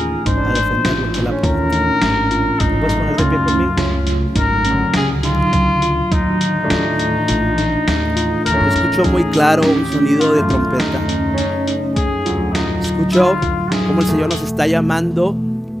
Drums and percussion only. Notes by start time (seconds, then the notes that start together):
0.26 kick, closed hi-hat
0.55 closed hi-hat
0.85 snare, closed hi-hat
1.14 snare, closed hi-hat
1.43 kick, closed hi-hat
1.73 closed hi-hat
2.02 snare, closed hi-hat
2.31 closed hi-hat
2.60 kick, closed hi-hat
2.89 closed hi-hat
3.18 kick, closed hi-hat
3.48 closed hi-hat
3.78 snare, closed hi-hat
4.07 snare, closed hi-hat
4.36 kick, snare, closed hi-hat
4.65 closed hi-hat
4.94 snare, closed hi-hat
5.23 snare, closed hi-hat
5.53 kick, closed hi-hat
5.82 closed hi-hat
6.12 kick, closed hi-hat
6.41 closed hi-hat
6.70 snare, closed hi-hat
6.99 closed hi-hat
7.28 closed hi-hat
7.58 snare, closed hi-hat
7.88 snare, closed hi-hat
8.17 closed hi-hat
8.46 closed hi-hat
8.76 closed hi-hat
9.04 kick, closed hi-hat
9.33 closed hi-hat
9.63 snare, closed hi-hat
9.92 closed hi-hat
10.21 closed hi-hat
10.50 kick, closed hi-hat
10.80 snare, closed hi-hat
11.09 closed hi-hat
11.38 snare, closed hi-hat
11.68 closed hi-hat
11.96 kick, closed hi-hat
12.26 closed hi-hat
12.55 snare, closed hi-hat
12.84 closed hi-hat
13.13 closed hi-hat
13.42 kick, closed hi-hat
13.72 snare, closed hi-hat
14.01 closed hi-hat
14.31 closed hi-hat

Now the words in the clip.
a defender lo que Él ha prometido. Puedes poner de pie conmigo? Escucho muy claro un sonido de trompeta. Escucho como el Señor nos está llamando,